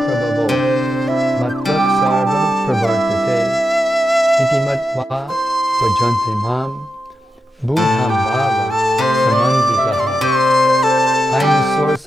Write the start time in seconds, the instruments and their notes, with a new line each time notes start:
Already playing: guzheng D3, hammered dulcimer C4 D4 E4 G4 A4, dizi D5
0.49 guzheng C3, hammered dulcimer C4, dizi C5
1.08 hammered dulcimer E4, dizi E5
1.49 dizi G6
1.55 dizi D6 E6
1.59 dizi A5 C6
1.65 guzheng G3, hammered dulcimer G4, dizi G5
1.77 hammered dulcimer G4
1.84 hammered dulcimer G4
1.92 hammered dulcimer G4
1.99 hammered dulcimer G4
2.07 hammered dulcimer G4, dizi A5 C6
2.13 hammered dulcimer G4
2.26 hammered dulcimer A4, dizi A5
2.71 dizi G5
2.86 hammered dulcimer E4, dizi E5
5.28 hammered dulcimer C5, dizi C6
7.76 guzheng A2, hammered dulcimer A4, soprano saxophone A4, dizi A5
8.02 dizi A5
8.09 hammered dulcimer G4, soprano saxophone G4, dizi G5
8.71 soprano saxophone A4, hammered dulcimer A4, dizi A5
8.98 guzheng C3, hammered dulcimer C5, soprano saxophone C5, dizi C6
9.31 soprano saxophone D5, hammered dulcimer D5, dizi D6
9.78 soprano saxophone E5, hammered dulcimer E5
9.92 soprano saxophone D5, dizi D6
10.00 dizi C6
10.07 hammered dulcimer D5, soprano saxophone D5, dizi D6
10.21 guzheng C3, hammered dulcimer C5, soprano saxophone C5, dizi C6
10.67 hammered dulcimer C5, soprano saxophone C5
10.83 hammered dulcimer A4, soprano saxophone A4, dizi A5
10.91 soprano saxophone C5
10.99 soprano saxophone A4
11.07 soprano saxophone C5
11.14 soprano saxophone A4
11.36 hammered dulcimer A4
11.40 guzheng G3, soprano saxophone G4, hammered dulcimer G4, dizi G5
11.87 soprano saxophone G4, dizi G5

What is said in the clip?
prabhavo matak sarvam pravartate itimat va bhajante mam buddha bhava samanvitaha. I am the source